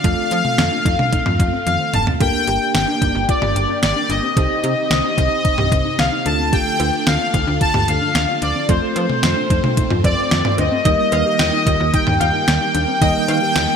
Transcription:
Already playing: F4 F5
0.04 F2 A3 C4 F4 A4, kick, closed hi-hat
0.31 F3 F4, closed hi-hat
0.45 mid tom
0.58 F2 C4, snare, closed hi-hat
0.72 D4
0.85 F2 D#4, kick, closed hi-hat
0.99 D4, mid tom
1.12 D#4, kick, closed hi-hat
1.26 F2 F4, mid tom
1.39 F2, kick, closed hi-hat
1.53 C4
1.66 F2 F5, closed hi-hat, high tom
1.80 C4
1.93 F1 D4 A5, closed hi-hat, mid tom
2.07 C4, floor tom
2.20 G1 A#3 D4 G4 A4 A#4 G5, kick, closed hi-hat
2.47 G1 G4, closed hi-hat
2.75 G1 C4 G5, snare, closed hi-hat
2.88 D4
3.02 G1 D#4, kick, closed hi-hat
3.15 G1 D4
3.29 F4 D5, kick, closed hi-hat
3.42 G1 G4, mid tom
3.56 G1, closed hi-hat
3.69 D4
3.83 G1 D5, snare, closed hi-hat
3.96 D4
4.10 G1 D4 D#5, closed hi-hat
4.23 C4
4.37 C2 C3 C4 D#4 G4 A4 C5, kick, closed hi-hat
4.64 C3 G4, closed hi-hat
4.91 C2 C4, snare, closed hi-hat
5.04 D4
5.18 C2 D#4, kick, closed hi-hat
5.31 C4
5.45 D#4, kick, closed hi-hat
5.58 C2 G4, mid tom
5.72 C2, kick, closed hi-hat
5.85 D#4
5.99 C2 F5, snare, closed hi-hat
6.12 D#4
6.26 D2 D3 A3 D4 F4 A4 A5, closed hi-hat
6.39 C4
6.53 G4 G5, kick, closed hi-hat, swell
6.80 D2 F4, closed hi-hat, cowbell
7.07 D2 C4 F5, snare, closed hi-hat
7.20 D4
7.34 D2 D#4, kick, closed hi-hat
7.47 D2 D4
7.61 F4 A5, kick, closed hi-hat
7.74 D2 G4, mid tom
7.88 D2 F5, closed hi-hat
8.01 D4
8.15 D2, snare, closed hi-hat
8.28 D4
8.42 D2 D4 D5, closed hi-hat
8.55 C4
8.69 F2 A3 C4 F4 A4 C5, kick, closed hi-hat
8.96 F3 F4, closed hi-hat, cowbell
9.10 mid tom
9.23 F2 C4, snare, closed hi-hat
9.37 D4
9.50 F2 D#4, kick, closed hi-hat
9.64 D4, mid tom
9.77 D#4, kick, closed hi-hat
9.90 F2 F4, mid tom
10.04 F2 D5, kick, closed hi-hat, cowbell
10.18 C4
10.31 F2, snare, closed hi-hat
10.45 C4, mid tom
10.58 D2 D4 D#5, closed hi-hat, cowbell
10.72 C4
10.85 D#2 D#3 G3 A#3 D#4 G4 A#4 D#5, kick, closed hi-hat
11.12 D#2 F5, closed hi-hat, cowbell
11.26 G4
11.39 D#2 F4 G5, snare, closed hi-hat
11.53 D#4
11.66 D#2 F4 D#5, kick, closed hi-hat
11.80 D#2 F4
11.94 D#4 G5, kick, closed hi-hat
12.07 D#2, mid tom
12.20 D#2 F4 F5, closed hi-hat
12.34 D#4
12.48 D#2, snare, closed hi-hat
12.61 D#4
12.75 D#2 D4, closed hi-hat
12.88 C4
13.01 D#2 G3 A#3 D#4 G4 A#4 D#5 G5 A5, kick, closed hi-hat
13.28 D#3 F5, closed hi-hat, cowbell
13.42 G4
13.55 D#2 F4 G5, snare, closed hi-hat
13.69 D#4

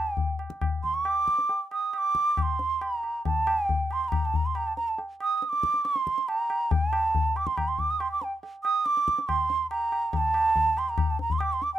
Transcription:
Already playing: A5
0.14 G5, tabla tin, tabla ge
0.39 tabla na
0.50 tabla ke
0.61 tabla na, tabla ge
0.84 C6, tabla ge
0.95 C#6
1.05 D6, tabla na
1.28 tabla ke
1.38 tabla te
1.49 tabla tin
1.71 D#6, tabla na
1.93 D#6, tabla na
1.98 D6
2.15 tabla ke
2.37 D6, tabla na, tabla ge
2.42 C6
2.59 tabla te
2.81 A#5, tabla na
3.03 tabla na
3.25 A5, tabla tin, tabla ge
3.47 tabla na
3.65 G5
3.69 tabla tin, tabla ge
3.91 C6, tabla na
4.04 C6
4.08 A#5, tabla na, tabla ge
4.25 A5
4.34 A#5, tabla ge
4.46 C6
4.55 A#5, tabla na
4.67 A5
4.77 A#5, tabla te
4.88 A5
4.98 tabla tin
5.20 D#6, tabla na
5.37 D#6
5.42 D#6, tabla te
5.49 D6, tabla te
5.63 tabla ke
5.74 tabla te
5.85 C6, tabla te
5.96 tabla te
6.07 tabla ke
6.18 tabla te
6.28 A#5, tabla na
6.50 tabla na
6.71 G5, tabla tin, tabla ge
6.90 A5, tabla na
7.15 tabla tin, tabla ge
7.36 D6, tabla na
7.47 C6, tabla ke
7.57 A#5, tabla na, tabla ge
7.68 C6
7.79 D6, tabla ge
7.90 D#6
8.00 C6, tabla na
8.12 D6
8.21 G5, tabla te
8.43 tabla tin
8.64 D#6, tabla na
8.86 D6, tabla te
8.97 tabla te
9.08 tabla ke
9.18 tabla te
9.28 C6, tabla na, tabla ge
9.50 tabla te
9.71 A#5, tabla na
9.92 tabla na
10.13 A5 A#5, tabla tin, tabla ge
10.34 tabla na
10.56 tabla tin, tabla ge
10.77 C6, tabla na
10.89 A#5
10.98 tabla na, tabla ge
11.10 A5
11.19 A#5, tabla te
11.30 C6, tabla ge
11.39 D6 D#6, tabla na
11.53 C6
11.62 D6, tabla te
11.74 G5

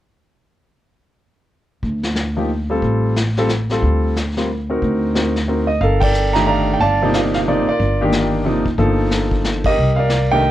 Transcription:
1.83 D2, brush sweep, kick
2.03 snare
2.16 snare, hi-hat pedal
2.37 F3 A#3 D#4 G4
2.70 G3 C4 F4 A4
2.82 A1, brush sweep, kick
3.16 snare, hi-hat pedal
3.37 G3 C4 F4 A4, snare
3.49 snare, hi-hat pedal
3.70 G3 C4 F4 A4, snare
3.82 D2, brush sweep, kick
4.17 snare, hi-hat pedal
4.37 G3 C4 F4 A#4, snare
4.70 C4 D#4 F#4 A#4
4.82 D2, brush sweep, kick
5.15 C4 D#4 F#4 A#4, snare, hi-hat pedal
5.36 snare
5.48 C4 D#4 F#4 A#4
5.67 D#5
5.81 G1 A4 A#4 F5, brush sweep, kick
6.00 A#4 D5 G5, kick, ride
6.14 hi-hat pedal
6.33 D#3 A3 D4 G4 A#5, snare
6.46 D5 F5 A#5
6.73 G5
6.80 G1 D5 F5 A5, brush sweep, kick
7.02 C3 F3 A#3 D#4
7.14 F5, snare, hi-hat pedal
7.34 F5, snare
7.47 C3 F3 A#3 D#4 D5
7.66 D5, muted upright bass stroke
7.71 F4 A#4
7.79 G1, brush sweep, kick
8.01 D#3 A#3 D4 G4
8.12 snare, hi-hat pedal
8.45 C3 F3 A#3 D#4
8.66 kick
8.78 G1 F3 A#3 D#4 A4, brush sweep, kick
9.11 snare, hi-hat pedal
9.31 kick
9.44 snare, hi-hat pedal
9.64 A#4 D#5, kick, ride
9.68 G4
9.77 C2, brush sweep
9.96 A#4 D5 F5
10.10 snare, hi-hat pedal
10.32 D#3 A3 D4 G4 A#4 D#5 G5

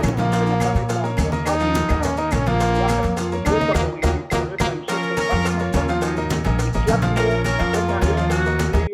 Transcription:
Already playing: A#3 A#4 D#5
0.03 A#1 C#4, cowbell, high conga, low timbale, low agogo, claves, maracas
0.09 low bongo
0.17 F3 A#3 F4 F5, cowbell, low bongo, high conga, low timbale, low agogo, maracas
0.31 F3 F4 F5, cowbell, high conga, low agogo, maracas
0.46 high conga, low agogo, maracas
0.60 A#3 A#4 C#5, cowbell, high conga, low timbale, low agogo, claves, maracas
0.75 A#2, cowbell, high conga, maracas
0.89 F3 F4 F5, cowbell, high conga, low agogo, maracas
1.04 A#3 A#4 C#5, high conga, maracas
1.17 D#2, cowbell, high conga, low timbale, low agogo, claves, maracas
1.32 A#3 A#4 D#5, high conga, maracas
1.45 D#4, cowbell, high conga, low agogo, claves, maracas
1.60 F3 F4 F5, high conga, maracas
1.74 cowbell, high conga, low timbale, low agogo, maracas
1.89 D#2 A#3 A#4 D#5, cowbell, high conga, low conga, low agogo, claves, maracas
2.03 C#4, cowbell, high conga, low conga, maracas
2.17 A#3 D#4 A#4 D#5, high conga, low agogo, maracas
2.31 A#1 C#4, cowbell, high conga, low timbale, low agogo, claves, maracas
2.46 F3 A#3 F4 F5, cowbell, high conga, low agogo, maracas
2.60 F3 F4 F5, cowbell, low agogo, maracas
2.75 high conga, low agogo, maracas
2.88 A#3 A#4 C#5, cowbell, high conga, low timbale, low agogo, claves, maracas
3.03 F2, cowbell, high conga, maracas
3.17 F3 F4 F5, cowbell, high conga, low agogo, maracas
3.32 A#3 A#4 C#5, high conga, maracas
3.45 D#2 D#4, cowbell, high conga, low timbale, low agogo, claves, maracas
3.60 A#3 A#4 D#5, high conga, maracas
3.73 D#2 A#3 F#4 A#4 D#5, cowbell, high conga, high timbale, claves, maracas
4.02 D#2 A#3 F#4 A#4 D#5, cowbell, high conga, high timbale, claves, maracas
4.30 D#2 A#3 F#4 A#4 D#5, cowbell, high conga, high timbale, claves, maracas
4.58 D#2 A#3 F#4 A#4 D#5, cowbell, high conga, high timbale, claves, maracas
4.88 F3 C#4 F4 A#4 F5, cowbell, high conga, low agogo, maracas
5.03 high conga, low agogo, maracas
5.17 A#3 C#4 A#4 C#5, cowbell, high conga, low timbale, low agogo, maracas
5.31 F2 F3 F4 F5, cowbell, high conga, maracas
5.45 A#3 F4, cowbell, high conga, low agogo, maracas
5.59 A#3 A#4 C#5, high conga, maracas
5.73 D#2 A#3 F4 A#4 C#5, cowbell, high conga, low timbale, low agogo, maracas
5.88 F3 F4 F5, maracas
6.02 F#3 D#4, cowbell, high conga, low agogo, maracas
6.17 A#3 A#4 D#5, high conga, maracas
6.30 cowbell, high conga, low timbale, low agogo, maracas
6.44 A#1 A#3 A#4 D#5, cowbell, high conga, low conga, low agogo, maracas
6.59 cowbell, high conga, maracas
6.73 A1 A#3 A#4 D#5, high conga, low agogo, maracas
6.87 A#1, cowbell, high conga, low timbale, low agogo, maracas
7.02 F3 F4 F5, cowbell, high conga, low agogo, maracas
7.16 F3 C#4 F4 A#4 F5, cowbell, high conga, low agogo, maracas
7.31 high conga, low agogo, maracas
7.44 A#3 C#4 A#4 C#5, cowbell, high conga, low timbale, low agogo, maracas
7.59 F2 F3 F4 F5, cowbell, high conga, maracas
7.73 A#3 F4, cowbell, high conga, low agogo, maracas
7.88 A#3 A#4 C#5, high conga, maracas
8.01 D#2 A#3 F4 A#4 C#5, cowbell, high conga, low timbale, low agogo, maracas
8.17 F3 F4 F5, maracas
8.30 A#3 F#4, cowbell, high conga, low agogo, maracas
8.45 A#3 A#4 D#5, high conga, maracas
8.59 cowbell, high conga, low timbale, low agogo, maracas
8.73 D#2 A#3 A#4 D#5, cowbell, high conga, low conga, low agogo, maracas

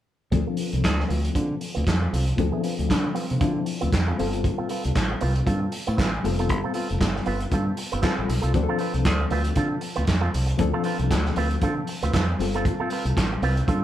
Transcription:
0.31 D2 F3 C4 D4 A4, muted clean electric guitar stroke, kick, closed hi-hat
0.47 C4 F4 A4
0.57 C4 F4 B4, open hi-hat
0.73 C2, muted clean electric guitar stroke, closed hi-hat
0.84 D2, muted clean electric guitar stroke, kick, snare, clap, closed hi-hat
0.98 muted clean electric guitar stroke, snare
1.08 D2 C4 F4 B4, open hi-hat
1.24 muted clean electric guitar stroke, closed hi-hat
1.35 D3 C4 F4 A4, kick, closed hi-hat
1.50 muted clean electric guitar stroke
1.61 muted clean electric guitar stroke, open hi-hat
1.74 D2 C4 F4 B4, closed hi-hat
1.87 F2, kick, snare, clap, closed hi-hat
2.02 C4 F4 A4
2.12 C2 C4 F4 A4, open hi-hat
2.27 muted clean electric guitar stroke, closed hi-hat
2.37 D2 F3 C4 D4 A4, muted clean electric guitar stroke, kick, closed hi-hat
2.52 C4 F4 A4
2.64 C4 F4 B4, open hi-hat
2.77 D2, muted clean electric guitar stroke, closed hi-hat
2.88 D3, muted clean electric guitar stroke, kick, snare, clap, closed hi-hat
3.04 muted clean electric guitar stroke
3.15 C4 F4 B4, open hi-hat
3.29 C3, muted clean electric guitar stroke, closed hi-hat
3.40 D3 F3 C4 D4 E4 F4 A4, kick, closed hi-hat
3.55 muted clean electric guitar stroke
3.66 muted clean electric guitar stroke, open hi-hat
3.81 D2 C4 F4 B4, closed hi-hat
3.92 F2, kick, snare, clap, closed hi-hat
4.07 C4 F4 A4
4.18 G1 G3 C4 F4 A4, open hi-hat
4.33 muted clean electric guitar stroke, closed hi-hat
4.44 muted clean electric guitar stroke, kick, closed hi-hat
4.58 C4 F4 A4
4.69 C4 F4 B4, open hi-hat
4.84 C2, muted clean electric guitar stroke, closed hi-hat
4.95 A1, muted clean electric guitar stroke, kick, snare, clap, closed hi-hat
5.11 muted clean electric guitar stroke
5.21 C2 C4 F4 B4, open hi-hat
5.36 muted clean electric guitar stroke, closed hi-hat
5.46 G2 C4 F4 A4, kick, closed hi-hat
5.62 muted clean electric guitar stroke
5.72 muted clean electric guitar stroke, open hi-hat
5.87 A2 C4 F4 B4, closed hi-hat
5.97 A1 C4 F4 B4, kick, snare, clap, closed hi-hat
6.13 muted clean electric guitar stroke
6.23 F1 G3 B3 F4 A4, muted clean electric guitar stroke, open hi-hat
6.30 C4
6.39 C4 F4 A4, closed hi-hat
6.49 G1, muted clean electric guitar stroke, kick, closed hi-hat
6.64 C4 F4 A4
6.74 C4 F4 B4, open hi-hat
6.89 F1, muted clean electric guitar stroke, closed hi-hat
7.01 G1, muted clean electric guitar stroke, kick, snare, clap, closed hi-hat
7.16 muted clean electric guitar stroke, snare
7.26 G1 C4 F4 B4, open hi-hat
7.40 muted clean electric guitar stroke, closed hi-hat
7.51 G2 C4 F4 A4, kick, closed hi-hat
7.67 muted clean electric guitar stroke
7.77 muted clean electric guitar stroke, open hi-hat
7.91 G1 C4 F4 B4, closed hi-hat
8.02 G3 C4 F4 A4 B4, kick, snare, clap, closed hi-hat
8.18 A1, muted clean electric guitar stroke
8.29 B1, muted clean electric guitar stroke, open hi-hat
8.42 C2 C4 F4 A4, closed hi-hat
8.54 D2 F3 C4 D4 G4, muted clean electric guitar stroke, kick, closed hi-hat
8.64 A4
8.69 C4 F4 A4
8.79 C4 F4 B4, open hi-hat
8.94 C2, muted clean electric guitar stroke, closed hi-hat
9.05 D2, muted clean electric guitar stroke, kick, snare, clap, closed hi-hat
9.20 muted clean electric guitar stroke
9.30 D2 C4 F4 B4, open hi-hat
9.44 muted clean electric guitar stroke, closed hi-hat
9.55 D3 C4 F4 A4, kick, closed hi-hat
9.70 muted clean electric guitar stroke
9.81 muted clean electric guitar stroke, open hi-hat
9.96 D2 C4 F4 B4, closed hi-hat
10.06 F2, muted clean electric guitar stroke, kick, snare, clap, closed hi-hat
10.21 C4 F4 A4
10.33 C2, muted clean electric guitar stroke, open hi-hat
10.46 muted clean electric guitar stroke, closed hi-hat
10.58 D2 F3 C4 D4 A4, muted clean electric guitar stroke, kick, closed hi-hat
10.73 C4 F4 A4
10.84 C4 F4 B4, open hi-hat
10.99 C2, muted clean electric guitar stroke, closed hi-hat
11.11 D2, muted clean electric guitar stroke, kick, snare, clap, closed hi-hat
11.26 muted clean electric guitar stroke, snare
11.36 D2 C4 F4 B4, open hi-hat
11.51 muted clean electric guitar stroke, closed hi-hat
11.61 D3 C4 F4 A4, kick, closed hi-hat
11.77 muted clean electric guitar stroke
11.87 muted clean electric guitar stroke, open hi-hat
12.02 D2 C4 F4 B4, closed hi-hat
12.13 F2 C4 F4 B4, kick, snare, clap, closed hi-hat
12.29 muted clean electric guitar stroke
12.38 G1 G3 C4 F4 A4, muted clean electric guitar stroke, open hi-hat
12.54 C4 F4 A4, closed hi-hat
12.65 muted clean electric guitar stroke, kick, closed hi-hat
12.80 C4 F4 A4
12.90 C4 F4 B4, open hi-hat
13.05 C2, closed hi-hat
13.17 A1, muted clean electric guitar stroke, kick, snare, clap, closed hi-hat
13.32 muted clean electric guitar stroke
13.42 C2 C4 F4 B4, open hi-hat
13.57 muted clean electric guitar stroke, closed hi-hat
13.67 G2 C4 F4 A4, kick, closed hi-hat

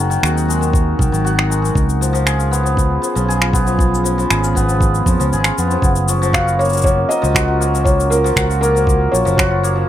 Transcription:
Already playing: F#1 F#3 A#3 C4 D#4 F#4 A#4
0.10 D#3, cabasa
0.23 D#2 F#4, finger snap, cabasa
0.35 D#4, cabasa
0.48 G#3, cabasa
0.61 D#3, cabasa
0.73 kick, cabasa
0.99 C2 D#3, kick, cabasa
1.12 G#1 D#3, cabasa
1.25 F#4, cabasa
1.38 D#4, finger snap
1.50 G#3, cabasa
1.62 D#3, cabasa
1.75 C#2 F3 B3 C#4 G#4, kick, cabasa
1.89 cabasa
2.01 F3, cabasa
2.13 F3, cabasa
2.26 G#4, finger snap, cabasa
2.38 F4, cabasa
2.51 B3, cabasa
2.63 F3, cabasa
2.77 kick, cabasa
3.02 F3, cabasa
3.15 B1 F3, cabasa
3.28 G#4, cabasa
3.41 F4, finger snap
3.53 B3, kick, cabasa
3.67 F3, cabasa
3.79 kick, cabasa
3.94 cabasa
4.04 F3, cabasa
4.18 F3, cabasa
4.30 G#1 G#4, finger snap, cabasa
4.44 F4, cabasa
4.55 B3, kick, cabasa
4.69 F3, cabasa
4.81 kick, cabasa
4.95 cabasa
5.06 F2 F3, kick, cabasa
5.20 C#2 F3, cabasa
5.33 G#1 G#4, cabasa
5.44 F4, finger snap, cabasa
5.58 F2 B3, cabasa
5.71 F3, cabasa
5.82 F#1 C#4 A#4 F#5, kick, cabasa
5.96 cabasa
6.08 F3 C#6, cabasa
6.22 F3, cabasa
6.33 F#4 F5, finger snap, kick, cabasa
6.46 F4, cabasa
6.59 A#3 C#5, cabasa
6.65 cabasa
6.69 F3, cabasa
6.73 cabasa
6.77 cabasa
6.82 C#5 F#5, kick, cabasa
6.87 cabasa
7.09 F3 D#5 A#5, cabasa
7.22 C#2 F3 F#4, cabasa
7.34 F#4 F#5, finger snap, kick, cabasa
7.48 F4
7.60 A#3 C#6, cabasa
7.74 F3, cabasa
7.84 C#5, kick, cabasa
8.00 cabasa
8.10 F3 A#4, cabasa
8.24 F3, cabasa
8.36 C#2 F#4 F#5, finger snap, kick, cabasa
8.50 F4, cabasa
8.61 A#3 A#4 A#5, cabasa
8.75 F3 F#4, cabasa
8.87 F#5, kick, cabasa
9.12 A#1 F3 C#5 C#6, cabasa
9.25 F#1 F3, cabasa
9.37 F#4 C#5, finger snap, kick, cabasa
9.51 F4
9.63 A#3, cabasa
9.76 F3

